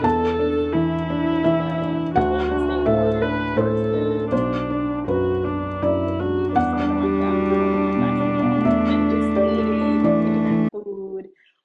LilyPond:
<<
  \new Staff \with { instrumentName = "Viola" } { \time 3/4 \key e \minor \tempo 4 = 85 a'4 e'2 | fis'4 a'8 b'8 a'4 | d'4 fis'8 d'8 e'8 fis'8 | d'2.~ |
d'2. | }
  \new Staff \with { instrumentName = "Felt piano" } { \time 3/4 \key e \minor << { a''2 e''8 r8 | fis''4 e''4 c''4 | c''4 b'4 d''4 | fis''2. |
e''4 d''4 d''4 | } \\ { e,8 d'8 e8 d'8 e8 d'8 | d,8 d'8 a,8 d'8 a,8 d'8 | b,,8 d'8 fis,8 d'8 fis,8 d'8 | \tuplet 3/2 { e,8 d'8 g'8 fis'8 g'8 d'8 b,8 d'8 b,8 } |
\tuplet 3/2 { e,8 d'8 a'8 g'8 a'8 d'8 e8 d'8 e8 } | } >> }
  \new Staff \with { instrumentName = "Cello" } { \clef bass \time 3/4 \key e \minor r2. | r2. | r2. | g2. |
a2. | }
>>